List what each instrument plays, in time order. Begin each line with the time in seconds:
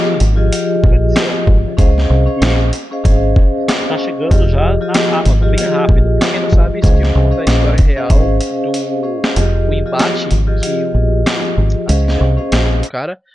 Already playing: vibraphone F3 F4 G4 G#4 D#5
0.20 fingered electric bass G#1, closed hi-hat
0.36 vibraphone F3 F4 G4 G#4 D#5
0.52 vibraphone F3 F4 G4 G#4 D#5, closed hi-hat
0.84 fingered electric bass A#1, kick
1.16 cross-stick, snare, closed hi-hat
1.47 fingered electric bass G#1, kick
1.77 fingered electric bass C#2, vibraphone C#4 G#4 C5 D#5 F5, kick, closed hi-hat
1.98 snare
2.10 fingered electric bass C2
2.26 vibraphone C#4 G#4 C5 D#5 F5
2.42 fingered electric bass A#1, cross-stick, snare, closed hi-hat
2.73 closed hi-hat
2.91 vibraphone C#4 G#4 C5 D#5 F5
3.04 fingered electric bass G#1, vibraphone C#4 G#4 C5 D#5 F5, kick, closed hi-hat
3.36 kick
3.68 cross-stick, snare, closed hi-hat
3.98 vibraphone C#4 G#4 C5 D#5 F5
4.31 fingered electric bass F1, vibraphone F3 F4 G4 G#4 D#5, kick, closed hi-hat
4.80 vibraphone F3 F4 G4 G#4 D#5
4.94 cross-stick, snare, closed hi-hat
5.25 fingered electric bass G#1, closed hi-hat
5.41 vibraphone F3 F4 G4 G#4 D#5
5.57 vibraphone F3 F4 G4 G#4 D#5, closed hi-hat
5.89 fingered electric bass A#1, kick
6.21 cross-stick, snare, closed hi-hat
6.53 fingered electric bass G#1, kick
6.82 fingered electric bass C#2, vibraphone C#4 G#4 C5 D#5 F5, kick, closed hi-hat
7.03 snare
7.15 fingered electric bass C2
7.31 vibraphone C#4 G#4 C5 D#5 F5
7.47 fingered electric bass A#1, cross-stick, snare, closed hi-hat
7.78 kick, closed hi-hat
7.96 vibraphone C#4 G#4 C5 D#5 F5
8.09 fingered electric bass G#1, vibraphone C#4 G#4 C5 D#5 F5, kick, closed hi-hat
8.41 closed hi-hat
8.74 closed hi-hat
9.03 vibraphone C#4 G#4 C5 D#5 F5
9.24 snare
9.36 fingered electric bass F1, vibraphone F3 F4 G4 G#4 D#5, closed hi-hat
9.86 vibraphone F3 F4 G4 G#4 D#5
9.99 cross-stick, snare, closed hi-hat
10.31 fingered electric bass G#1, closed hi-hat
10.47 vibraphone F3 F4 G4 G#4 D#5
10.62 vibraphone F3 F4 G4 G#4 D#5, closed hi-hat
10.94 fingered electric bass A#1
11.26 cross-stick, snare, closed hi-hat
11.58 fingered electric bass G#1
11.88 fingered electric bass C#2, vibraphone C#4 G#4 C5 D#5 F5, closed hi-hat
12.08 snare
12.21 fingered electric bass C2
12.37 vibraphone C#4 G#4 C5 D#5 F5
12.52 fingered electric bass A#1, cross-stick, snare, closed hi-hat
12.83 closed hi-hat